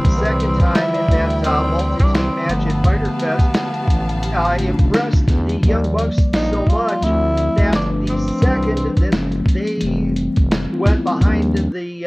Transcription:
0.00 2.43 D3 medium
0.00 0.71 C4 loud
0.00 5.59 B5 medium
0.05 0.64 C2 loud
0.05 2.45 E3 medium
0.05 2.46 G3 medium
0.05 2.47 E4 medium
0.05 2.47 D5 medium
0.05 2.47 G5 medium
0.05 kick loud
0.05 closed hi-hat medium
0.11 0.15 A#3 medium
0.17 2.51 B4 medium
0.25 closed hi-hat soft
0.40 closed hi-hat medium
0.60 kick medium
0.60 closed hi-hat soft
0.75 1.41 E4 loud
0.75 snare loud
0.75 closed hi-hat medium
0.94 closed hi-hat soft
1.08 1.95 D2 medium
1.08 kick medium
1.08 closed hi-hat medium
1.30 closed hi-hat soft
1.44 1.96 C4 loud
1.44 closed hi-hat medium
1.79 closed hi-hat medium
1.99 2.29 C2 medium
1.99 2.16 D4 medium
1.99 kick medium
1.99 closed hi-hat soft
2.15 2.49 C4 medium
2.15 snare loud
2.15 closed hi-hat medium
2.46 3.08 G1 loud
2.46 4.53 D3 medium
2.46 4.54 F3 medium
2.46 closed hi-hat medium
2.50 4.56 A3 medium
2.50 4.90 B3 medium
2.50 5.60 G4 medium
2.50 5.60 F5 medium
2.50 5.60 A5 medium
2.55 4.57 B3 medium
2.70 closed hi-hat medium
2.84 kick loud
2.84 closed hi-hat medium
3.05 closed hi-hat soft
3.19 closed hi-hat medium
3.39 kick medium
3.39 closed hi-hat soft
3.54 snare loud
3.54 closed hi-hat medium
3.74 closed hi-hat soft
3.88 4.74 A1 medium
3.88 kick medium
3.88 closed hi-hat medium
4.09 closed hi-hat soft
4.23 closed hi-hat medium
4.45 closed hi-hat soft
4.57 5.62 D3 medium
4.57 5.64 A3 medium
4.57 5.63 F4 medium
4.57 closed hi-hat medium
4.62 4.68 C#4 soft
4.69 5.68 D4 medium
4.79 4.91 F1 medium
4.79 kick medium
4.79 closed hi-hat soft
4.94 snare loud
4.94 closed hi-hat medium
5.13 kick loud
5.13 closed hi-hat soft
5.28 5.58 E2 medium
5.28 kick loud
5.28 snare soft
5.28 closed hi-hat medium
5.49 closed hi-hat medium
5.59 6.10 D#2 loud
5.59 6.98 F3 medium
5.59 5.70 F#3 medium
5.59 kick loud
5.59 closed hi-hat medium
5.66 7.03 G3 medium
5.66 7.01 A#3 medium
5.66 7.03 D5 medium
5.84 closed hi-hat soft
5.98 closed hi-hat medium
6.18 kick loud
6.18 closed hi-hat soft
6.33 6.62 A#1 loud
6.33 6.71 D#4 medium
6.33 snare loud
6.33 closed hi-hat medium
6.53 closed hi-hat soft
6.67 7.06 F4 loud
6.67 kick medium
6.67 closed hi-hat medium
6.89 closed hi-hat soft
7.01 7.49 D2 loud
7.01 7.70 F3 medium
7.01 7.72 A3 medium
7.01 7.73 C4 medium
7.01 7.73 E4 medium
7.01 closed hi-hat medium
7.06 7.74 E4 medium
7.37 closed hi-hat medium
7.58 7.70 D2 medium
7.58 kick medium
7.58 closed hi-hat soft
7.71 8.31 G1 loud
7.71 8.41 F3 medium
7.71 8.42 A3 medium
7.71 7.90 D4 medium
7.71 8.43 B4 medium
7.71 snare loud
7.71 closed hi-hat medium
7.76 8.44 D4 medium
8.07 9.09 C4 medium
8.07 closed hi-hat medium
8.28 closed hi-hat soft
8.41 8.89 C2 medium
8.41 8.49 D#3 medium
8.41 9.12 G3 medium
8.41 9.13 B4 medium
8.41 kick loud
8.41 closed hi-hat medium
8.46 9.15 E3 medium
8.46 9.14 D4 medium
8.63 closed hi-hat soft
8.77 closed hi-hat medium
8.97 kick medium
8.97 closed hi-hat soft
9.10 9.42 F#1 medium
9.10 9.81 F3 medium
9.10 9.82 G#3 medium
9.10 9.82 A#3 medium
9.10 snare loud
9.10 closed hi-hat medium
9.15 9.21 C4 medium
9.22 9.87 C#4 medium
9.32 closed hi-hat soft
9.46 kick medium
9.46 closed hi-hat medium
9.67 closed hi-hat medium
9.77 11.16 E3 medium
9.77 10.15 G3 medium
9.77 closed hi-hat medium
9.82 10.29 F1 loud
9.82 10.17 A3 medium
9.87 10.19 C4 medium
10.16 closed hi-hat medium
10.36 10.67 F1 medium
10.36 kick medium
10.36 closed hi-hat soft
10.51 snare loud
10.51 closed hi-hat medium
10.73 10.87 C4 medium
10.73 10.86 F4 medium
10.86 11.06 B3 medium
10.86 11.06 E4 medium
10.86 kick loud
10.86 snare soft
10.86 closed hi-hat medium
11.07 11.19 G3 medium
11.07 11.40 C4 medium
11.07 closed hi-hat soft
11.17 11.68 D#2 loud
11.17 11.72 F3 medium
11.17 11.72 G3 medium
11.17 kick loud
11.22 11.72 A#3 medium
11.22 closed hi-hat medium
11.27 11.72 D4 medium
11.42 closed hi-hat soft
11.57 closed hi-hat medium

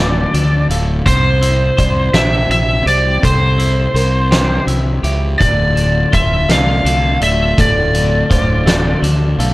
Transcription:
0.00 0.25 D1 medium
0.00 0.69 D2 medium
0.00 0.33 D3 medium
0.00 0.70 A3 medium
0.00 1.05 F4 medium
0.00 0.66 D5 medium
0.00 0.70 D5 medium
0.34 0.65 D2 medium
0.34 1.06 D3 medium
0.34 closed hi-hat medium
0.69 1.01 D1 medium
0.69 1.07 A3 medium
0.69 1.06 F5 medium
0.69 closed hi-hat medium
1.06 1.69 C2 medium
1.06 2.87 C3 medium
1.06 1.78 C5 medium
1.06 2.18 C5 medium
1.06 kick medium
1.06 closed hi-hat medium
1.42 2.48 E4 medium
1.42 closed hi-hat medium
1.77 2.10 C2 medium
1.77 3.59 C5 medium
1.77 2.15 D5 medium
1.77 kick medium
1.77 closed hi-hat medium
2.14 2.46 A#1 medium
2.14 2.84 G4 medium
2.14 2.85 C5 medium
2.14 2.50 E5 medium
2.14 snare medium
2.14 closed hi-hat medium
2.50 2.82 A#1 medium
2.50 3.57 E4 medium
2.50 2.88 E5 medium
2.50 closed hi-hat medium
2.86 3.18 C2 medium
2.86 4.30 G4 medium
2.86 3.23 C5 medium
2.86 3.25 D5 medium
2.86 closed hi-hat soft
3.23 3.86 C2 medium
3.23 5.04 C3 medium
3.23 3.95 A4 medium
3.23 4.64 C5 medium
3.23 kick medium
3.23 closed hi-hat medium
3.58 4.66 E4 medium
3.58 closed hi-hat soft
3.94 4.58 C2 medium
3.94 4.32 A#4 medium
3.94 5.40 C5 medium
3.94 closed hi-hat soft
4.31 5.02 G4 medium
4.31 5.04 C5 medium
4.31 snare medium
4.31 closed hi-hat medium
4.67 4.99 C2 medium
4.67 5.40 E4 soft
4.67 closed hi-hat medium
5.03 5.35 C#2 medium
5.03 5.40 G4 medium
5.03 5.40 E5 medium
5.03 closed hi-hat medium
5.40 6.04 D1 medium
5.40 7.21 D2 medium
5.40 9.54 D3 medium
5.40 9.54 A3 medium
5.40 9.54 F4 medium
5.40 6.14 D5 medium
5.40 6.13 D5 medium
5.40 kick medium
5.40 closed hi-hat medium
5.76 6.84 D3 soft
5.76 closed hi-hat soft
6.12 6.45 D1 medium
6.12 7.93 F4 medium
6.12 6.49 E5 medium
6.12 6.51 E5 medium
6.12 kick medium
6.12 closed hi-hat medium
6.48 6.80 C2 medium
6.48 7.20 A3 medium
6.48 7.20 D5 medium
6.48 7.19 F5 medium
6.48 snare medium
6.48 closed hi-hat medium
6.85 7.16 C2 medium
6.85 7.93 D3 medium
6.85 closed hi-hat medium
7.21 7.53 D1 medium
7.21 8.65 A3 medium
7.21 7.57 D5 medium
7.21 7.59 E5 medium
7.21 closed hi-hat medium
7.58 8.21 D1 medium
7.58 9.39 D2 medium
7.58 8.30 A4 medium
7.58 8.99 D5 medium
7.58 kick medium
7.58 closed hi-hat medium
7.95 9.01 D3 medium
7.95 closed hi-hat medium
8.30 8.94 D1 medium
8.30 9.54 F4 medium
8.30 8.66 C5 medium
8.30 kick medium
8.30 closed hi-hat medium
8.66 9.38 A3 medium
8.66 9.38 D5 medium
8.66 snare medium
8.66 closed hi-hat medium
9.02 9.34 D2 medium
9.02 9.54 D3 medium
9.02 closed hi-hat medium
9.38 9.54 B1 medium
9.38 9.54 A3 medium
9.38 9.54 F5 medium
9.38 closed hi-hat medium

